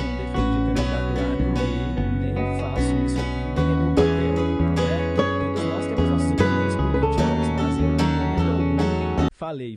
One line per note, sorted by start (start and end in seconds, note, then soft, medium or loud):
0.00 0.33 B1 medium
0.00 0.74 F#3 medium
0.00 0.25 B3 medium
0.00 0.37 B3 medium
0.00 1.16 B3 medium
0.00 0.25 C#4 medium
0.00 0.37 C#4 medium
0.00 1.56 C#4 medium
0.00 0.25 F#4 medium
0.00 0.34 F#4 medium
0.00 0.36 F#4 medium
0.00 0.35 B4 medium
0.00 4.00 B4 medium
0.00 0.29 C#5 medium
0.34 0.74 A1 medium
0.34 3.56 F#4 medium
0.34 0.76 F#4 medium
0.34 0.77 B4 medium
0.39 0.75 C#4 soft
0.76 1.35 B1 medium
0.76 3.97 F#3 medium
0.76 1.86 B3 medium
0.76 1.17 B3 loud
0.76 1.17 C#4 medium
0.76 1.86 C#4 medium
0.76 1.17 F#4 loud
0.76 1.87 F#4 medium
0.76 1.14 B4 loud
0.76 1.87 C#5 loud
1.16 1.97 B3 medium
1.16 1.56 C#4 soft
1.16 1.57 F#4 soft
1.16 1.57 B4 medium
1.39 1.93 B1 medium
1.56 2.82 B3 medium
1.56 2.36 C#4 medium
1.56 2.78 C#4 medium
1.56 2.76 F#4 medium
1.56 2.75 B4 medium
1.97 2.74 F#1 loud
1.97 2.36 B3 medium
2.36 3.46 B3 medium
2.36 2.59 B3 medium
2.36 3.46 C#4 medium
2.36 3.46 F#4 medium
2.36 3.47 D#5 medium
2.59 3.16 C#4 soft
2.76 3.53 B1 medium
2.76 4.23 B3 medium
2.76 3.16 C#4 soft
2.76 3.17 F#4 medium
2.76 3.17 B4 medium
3.16 3.57 B3 medium
3.16 3.58 C#4 medium
3.16 4.20 C#4 medium
3.16 3.57 F#4 medium
3.16 3.55 B4 medium
3.56 3.94 D#2 medium
3.56 3.97 C#4 soft
3.56 4.07 F#4 medium
3.56 3.98 F#4 medium
3.56 3.97 B4 medium
3.96 4.56 E2 loud
3.96 4.37 E3 medium
3.96 5.56 E3 medium
3.96 4.38 G#3 medium
3.96 5.06 B3 medium
3.96 5.07 C#4 medium
3.96 4.38 C#4 medium
3.96 5.07 E4 medium
3.96 4.74 G#4 loud
3.96 5.07 G#4 medium
3.96 4.37 G#4 medium
3.96 4.35 B4 medium
3.96 5.07 C#5 medium
4.20 4.59 C#4 medium
4.36 4.77 C#4 soft
4.36 4.76 G#4 medium
4.36 4.77 G#4 medium
4.36 4.77 B4 medium
4.59 5.18 E2 medium
4.59 4.99 C#4 medium
4.76 5.17 E3 medium
4.76 5.17 G#3 medium
4.76 5.18 C#4 medium
4.76 5.17 G#4 medium
4.76 5.16 G#4 loud
4.76 5.14 B4 loud
4.99 5.40 C#4 medium
5.16 5.94 F#2 medium
5.16 5.56 C#4 soft
5.16 5.57 G#4 soft
5.16 5.97 G#4 medium
5.16 5.57 B4 medium
5.16 6.34 C#5 loud
5.40 5.79 C#4 soft
5.56 7.17 E3 medium
5.56 5.97 G#3 medium
5.56 5.86 B3 medium
5.56 5.97 C#4 medium
5.56 5.86 C#4 medium
5.56 5.86 E4 medium
5.56 5.97 G#4 medium
5.56 5.86 G#4 medium
5.56 5.95 B4 medium
5.56 5.87 D#5 medium
5.80 6.20 C#4 medium
5.96 6.35 E2 loud
5.96 6.78 B3 medium
5.96 6.78 C#4 medium
5.96 6.38 C#4 soft
5.96 6.78 E4 medium
5.96 6.79 G#4 medium
5.96 6.38 G#4 soft
5.96 6.38 G#4 medium
5.96 6.37 B4 medium
5.96 6.79 C#5 medium
6.20 6.60 C#4 medium
6.38 6.75 F#2 medium
6.38 7.17 E3 medium
6.38 7.17 G#3 medium
6.38 7.18 C#4 medium
6.38 6.78 G#4 medium
6.38 7.18 G#4 medium
6.38 7.19 B4 loud
6.38 6.90 B4 medium
6.60 7.01 C#4 medium
6.78 7.15 C#2 medium
6.78 7.27 G#4 medium
6.94 7.01 B4 medium
7.02 7.42 C#4 medium
7.02 8.57 A4 medium
7.17 7.76 D#2 loud
7.17 7.58 D#3 medium
7.17 7.58 F#3 medium
7.17 8.77 F#3 medium
7.17 8.26 A3 medium
7.17 8.26 C#4 medium
7.17 7.58 C#4 medium
7.17 8.27 D#4 medium
7.17 8.27 F#4 medium
7.17 7.58 F#4 medium
7.17 7.56 A4 medium
7.17 8.27 C#5 medium
7.43 7.81 C#4 medium
7.58 7.98 C#4 soft
7.58 7.98 F#4 soft
7.58 7.98 A4 medium
7.79 8.34 D#2 medium
7.79 8.20 C#4 medium
7.98 8.38 D#3 loud
7.98 8.38 F#3 loud
7.98 8.38 C#4 loud
7.98 8.38 F#4 loud
7.98 8.38 A4 medium
7.98 8.36 A4 medium
8.21 8.59 C#4 medium
8.37 9.13 E2 medium
8.37 8.79 C#4 medium
8.37 8.79 F#4 medium
8.37 8.78 A4 medium
8.37 9.17 A4 medium
8.60 9.00 C#4 medium
8.77 9.29 F#3 medium
8.77 9.18 F#3 medium
8.77 9.06 A3 medium
8.77 9.06 C#4 medium
8.77 9.19 C#4 medium
8.77 9.06 D#4 medium
8.77 9.06 F#4 medium
8.77 9.07 G#4 medium
8.81 9.18 F#4 medium
8.81 9.16 A4 medium
9.01 9.29 C#4 medium
9.17 9.29 D#2 loud
9.17 9.29 A3 medium
9.17 9.29 C#4 medium
9.17 9.29 C#4 soft
9.17 9.29 D#4 medium
9.17 9.29 F#4 medium
9.17 9.29 A4 medium
9.17 9.29 D#5 loud